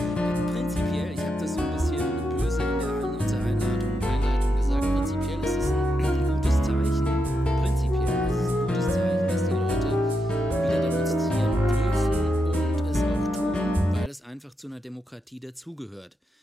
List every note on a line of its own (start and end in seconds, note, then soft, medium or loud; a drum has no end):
0.00 0.33 A#1 loud
0.00 0.74 A#2 soft
0.00 0.12 F3 soft
0.00 0.13 G#3 soft
0.00 0.13 D4 medium
0.00 1.18 D4 medium
0.15 0.74 F3 medium
0.15 0.74 G#3 medium
0.15 0.74 D4 medium
0.15 shaker soft
0.35 0.74 A#1 medium
0.35 shaker medium
0.55 shaker soft
0.76 1.55 F2 soft
0.76 0.96 F2 medium
0.76 1.02 F3 soft
0.76 1.02 G#3 soft
0.76 1.02 D4 medium
0.76 shaker medium
0.96 shaker soft
1.17 1.55 F3 medium
1.17 1.55 G#3 medium
1.17 1.55 D4 medium
1.17 shaker medium
1.38 shaker soft
1.42 1.84 D#4 medium
1.57 1.77 D#2 medium
1.57 2.37 D#3 medium
1.57 1.95 A#3 soft
1.57 1.95 C#4 soft
1.57 1.95 F#4 medium
1.57 shaker medium
1.78 2.35 D#2 medium
1.78 shaker soft
1.83 2.21 F4 medium
1.98 2.57 A#3 medium
1.98 2.57 C#4 medium
1.98 2.57 F#4 medium
1.98 shaker medium
2.18 shaker soft
2.22 2.44 F#4 medium
2.38 3.16 A#1 loud
2.38 3.18 A#2 medium
2.38 shaker medium
2.43 2.85 A#4 loud
2.59 3.17 A#3 medium
2.59 3.17 C#4 medium
2.59 3.17 F#4 medium
2.59 shaker soft
2.80 3.05 G#4 medium
2.80 shaker medium
3.00 3.22 F#4 medium
3.00 shaker soft
3.19 3.38 G#1 medium
3.19 3.99 G#2 medium
3.19 3.57 F#3 soft
3.19 3.57 B3 soft
3.19 3.58 D#4 medium
3.19 3.29 D#4 medium
3.19 shaker medium
3.39 3.97 G#1 medium
3.39 4.19 F4 medium
3.39 shaker soft
3.60 4.00 F#3 medium
3.60 4.00 B3 soft
3.60 4.00 D#4 medium
3.60 shaker medium
3.82 shaker soft
4.00 4.78 G1 loud
4.00 4.81 G3 medium
4.00 4.14 B3 medium
4.00 4.14 F4 medium
4.00 4.14 A4 medium
4.00 shaker medium
4.21 4.79 B3 medium
4.21 4.80 F4 medium
4.21 4.80 A4 medium
4.21 shaker soft
4.41 shaker medium
4.62 5.07 C#4 medium
4.62 shaker soft
4.81 5.01 F#1 medium
4.81 5.62 F#3 medium
4.81 5.40 C#4 soft
4.81 5.40 D#4 medium
4.81 5.40 A#4 medium
4.81 shaker medium
5.02 5.59 F#1 medium
5.02 5.47 D#4 medium
5.02 shaker soft
5.22 shaker medium
5.43 6.01 C#4 medium
5.43 6.01 D#4 medium
5.43 5.69 F4 medium
5.43 6.01 A#4 medium
5.43 shaker soft
5.62 6.40 C#2 medium
5.62 6.42 C#3 medium
5.62 shaker medium
5.67 6.09 F#4 medium
5.84 shaker soft
6.03 6.30 C#4 soft
6.03 6.30 D#4 medium
6.03 6.30 F4 medium
6.03 6.30 A#4 medium
6.03 shaker medium
6.24 shaker soft
6.29 6.49 D#4 medium
6.43 6.63 C#2 medium
6.43 7.24 C#3 medium
6.43 7.02 G#3 medium
6.43 7.02 B3 medium
6.43 7.03 E4 medium
6.43 shaker medium
6.48 6.69 C#4 medium
6.63 7.21 C#2 medium
6.63 shaker soft
6.68 7.47 E4 medium
6.85 shaker medium
7.05 7.43 A#3 medium
7.05 7.43 E4 medium
7.05 7.43 A4 medium
7.05 shaker soft
7.25 8.02 C2 medium
7.25 8.05 C3 soft
7.25 shaker medium
7.45 8.04 A#3 medium
7.45 8.04 E4 medium
7.45 8.04 A4 medium
7.45 shaker soft
7.66 shaker medium
7.86 8.31 F#4 medium
7.86 shaker soft
8.06 8.26 B1 medium
8.06 8.86 B2 soft
8.06 8.47 F3 soft
8.06 9.70 A#3 medium
8.06 8.48 A#3 soft
8.06 8.48 D#4 medium
8.06 shaker medium
8.26 8.84 B1 medium
8.26 8.71 G#4 medium
8.26 shaker soft
8.48 shaker medium
8.68 9.26 F3 medium
8.68 9.26 A#3 medium
8.68 9.26 D#4 medium
8.68 8.91 A#4 medium
8.68 shaker soft
8.87 9.65 F#2 medium
8.87 9.68 F#2 medium
8.87 9.31 C#5 loud
8.87 shaker medium
9.09 shaker soft
9.28 9.54 F3 medium
9.28 9.55 A#3 medium
9.28 9.55 D#4 medium
9.28 9.53 B4 loud
9.28 shaker medium
9.50 9.91 F#4 medium
9.50 shaker soft
9.69 9.88 A1 medium
9.69 10.48 A2 medium
9.69 10.09 G3 soft
9.69 11.32 A3 loud
9.69 10.10 C#4 medium
9.69 10.10 D#4 medium
9.69 shaker medium
9.88 10.46 A1 medium
9.88 10.32 G4 medium
9.88 shaker soft
10.10 shaker medium
10.29 10.67 G3 medium
10.29 10.67 C#4 medium
10.29 10.67 D#4 medium
10.29 10.53 A4 medium
10.29 shaker soft
10.50 11.27 E2 loud
10.50 11.29 E3 medium
10.50 10.90 C#5 loud
10.50 shaker medium
10.69 11.27 G3 medium
10.69 11.28 C#4 medium
10.69 11.28 D#4 medium
10.69 shaker soft
10.91 11.13 B4 loud
10.91 shaker medium
11.11 11.54 D#4 medium
11.11 shaker soft
11.30 11.50 G#1 loud
11.30 12.10 G#2 medium
11.30 11.71 G3 medium
11.30 11.71 C4 medium
11.30 12.66 C4 loud
11.30 11.71 D#4 medium
11.30 shaker medium
11.51 12.08 G#1 medium
11.51 11.92 F4 medium
11.51 shaker soft
11.73 shaker medium
11.92 12.50 C4 medium
11.92 12.50 D#4 medium
11.92 12.15 G4 medium
11.92 shaker soft
12.12 12.89 D#2 loud
12.12 12.92 D#3 medium
12.12 12.55 G#4 medium
12.12 shaker medium
12.34 shaker soft
12.53 12.79 G3 medium
12.53 12.80 C4 medium
12.53 12.76 D#4 medium
12.53 12.80 D#4 medium
12.53 shaker medium
12.74 14.06 D4 medium
12.74 shaker soft
12.94 13.13 A#1 medium
12.94 13.73 A#2 medium
12.94 13.52 F#3 soft
12.94 13.52 G#3 medium
12.94 14.06 A#3 medium
12.94 13.52 D4 medium
12.94 shaker medium
13.15 13.72 A#1 medium
13.15 shaker soft
13.35 shaker medium
13.54 13.91 F#3 medium
13.54 13.92 G#3 medium
13.54 13.92 D4 medium
13.54 shaker soft
13.75 14.06 F2 loud
13.75 shaker medium
13.95 14.06 G#3 medium
13.95 14.06 D4 medium
13.95 shaker soft